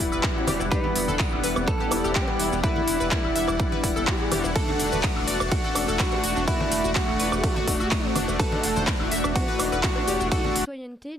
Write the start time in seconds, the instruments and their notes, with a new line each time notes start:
Already playing: ambient pad E3 G3 B3 D4 F#4, clean electric guitar E4
0.00 supersaw synth G3 E4 D5 F#5, shaker
0.12 sub bass E1, synth pluck B4, high woodblock, shaker
0.23 synth pluck E4, kick, clap, shaker
0.36 synth pluck E4
0.47 sub bass E1, synth pluck G4, open hi-hat, cowbell, high conga, high woodblock, shaker
0.60 sub bass E1, synth pluck E4, cowbell, shaker
0.71 supersaw synth G3 E4 D5 F#5, ambient pad E4, synth pluck G4, clean electric guitar B4, kick, shaker
0.84 synth pluck B3, high conga
0.96 sub bass E1, synth pluck B3, open hi-hat, shaker
1.08 sub bass E1, synth pluck A4, high conga, shaker
1.19 synth pluck B3, kick, clap, shaker
1.32 sub bass E1, synth pluck B3, high woodblock
1.44 sub bass E1, synth pluck B4, open hi-hat, shaker
1.56 sub bass E1, synth pluck B3, cowbell, high woodblock, shaker
1.68 synth pluck B3, clean electric guitar A4, kick, shaker
1.80 synth pluck G4
1.91 sub bass E1, supersaw synth G3 E4 D5 F#5, synth pluck B3, open hi-hat, cowbell, high woodblock, shaker
2.04 sub bass E1, synth pluck G4, high woodblock, shaker
2.15 clean electric guitar G4, kick, clap, shaker
2.28 synth pluck B3, cowbell
2.39 sub bass E1, synth pluck E4, open hi-hat, shaker
2.52 sub bass E1, synth pluck B3, shaker
2.64 supersaw synth G3 E4 D5 F#5, clean electric guitar E4, synth pluck B4, kick, shaker
2.76 synth pluck E4, high conga
2.88 sub bass E1, synth pluck E4, open hi-hat, shaker
3.00 sub bass E1, synth pluck B4, shaker
3.11 clean electric guitar E4, kick, clap, shaker
3.24 sub bass E1, synth pluck E4, high woodblock
3.36 sub bass E1, synth pluck E5, open hi-hat, shaker
3.48 sub bass E1, synth pluck E4, cowbell, high woodblock, shaker
3.60 synth pluck E4, kick, shaker
3.72 synth pluck B4, high conga
3.83 sub bass E1, supersaw synth G3 E4 D5 F#5, synth pluck E4, kick, open hi-hat, shaker
3.96 sub bass E1, synth pluck A4, high woodblock, shaker
4.07 synth pluck E4, kick, clap, shaker
4.20 synth pluck E4
4.32 sub bass E1, synth pluck G4, open hi-hat, cowbell, high conga, high woodblock, shaker
4.44 sub bass E1, synth pluck E4, cowbell, shaker
4.55 ambient pad A3 F#4, supersaw synth A3 F#4 D5 F#5, synth pluck A4, clean electric guitar A4, kick, ride, shaker
4.68 synth pluck D4, high conga
4.80 sub bass E1, synth pluck D4, open hi-hat, shaker
4.92 sub bass E1, synth pluck B4, high conga, shaker
5.03 synth pluck D4, kick, clap, ride, shaker
5.16 sub bass E1, synth pluck D4, high woodblock
5.28 sub bass E1, synth pluck D5, open hi-hat, shaker
5.40 sub bass E1, synth pluck D4, cowbell, high woodblock, shaker
5.52 synth pluck D4, clean electric guitar F#4, kick, ride, shaker
5.64 synth pluck A4
5.75 sub bass E1, supersaw synth A3 F#4 D5 F#5, synth pluck D4, open hi-hat, cowbell, high woodblock, shaker
5.88 sub bass E1, synth pluck A4, high woodblock, shaker
5.99 synth pluck D4, clean electric guitar F#4, kick, clap, ride, shaker
6.12 synth pluck D4, cowbell
6.24 sub bass E1, synth pluck F#4, open hi-hat, shaker
6.36 sub bass E1, synth pluck D4, shaker
6.48 supersaw synth A3 F#4 D5 F#5, clean electric guitar E4, synth pluck F#4, kick, ride, shaker
6.60 synth pluck A3, high conga
6.72 sub bass E1, synth pluck A3, open hi-hat, shaker
6.84 sub bass E1, synth pluck F#4, shaker
6.95 synth pluck A3, clean electric guitar F#4, kick, clap, ride, shaker
7.08 sub bass E1, synth pluck A3, high woodblock
7.19 sub bass E1, synth pluck B4, open hi-hat, shaker
7.32 sub bass E1, synth pluck A3, cowbell, high woodblock, shaker
7.44 synth pluck A3, kick, ride, shaker
7.56 synth pluck F#4, high conga
7.68 sub bass D1, supersaw synth A3 F#4 D5 F#5, synth pluck A3, kick, open hi-hat, shaker
7.80 sub bass E1, synth pluck F#4, high woodblock, shaker
7.91 synth pluck A3, kick, clap, ride, shaker
8.04 synth pluck A3
8.15 sub bass E1, synth pluck D4, open hi-hat, cowbell, high conga, high woodblock, shaker
8.28 sub bass E1, synth pluck A3, cowbell, shaker
8.39 supersaw synth A3 F#4 D5, ambient pad E4, clean electric guitar A4, synth pluck B4, kick, ride, shaker
8.52 synth pluck D4, high conga
8.63 sub bass E1, synth pluck D4, open hi-hat, shaker
8.76 sub bass E1, synth pluck C5, high conga, shaker
8.87 synth pluck D4, kick, clap, ride, shaker
9.00 sub bass E1, synth pluck D4, high woodblock
9.11 sub bass E1, synth pluck E5, open hi-hat, shaker
9.24 sub bass E1, synth pluck D4, cowbell, high woodblock, shaker
9.36 synth pluck D4, clean electric guitar F#4, kick, ride, shaker
9.48 synth pluck B4
9.59 sub bass E1, supersaw synth A3 F#4 D5 F#5, synth pluck D4, open hi-hat, cowbell, high woodblock, shaker
9.72 sub bass E1, synth pluck B4, high woodblock, shaker
9.83 synth pluck D4, clean electric guitar F#4, kick, clap, ride, shaker
9.96 synth pluck D4, cowbell
10.08 sub bass E1, synth pluck G4, open hi-hat, shaker
10.20 sub bass E1, synth pluck D4, shaker
10.32 supersaw synth F#4 D5 F#5, clean electric guitar F#4, synth pluck A4, kick, ride, shaker
10.44 synth pluck D4, high conga
10.56 sub bass E1, synth pluck D4, open hi-hat, shaker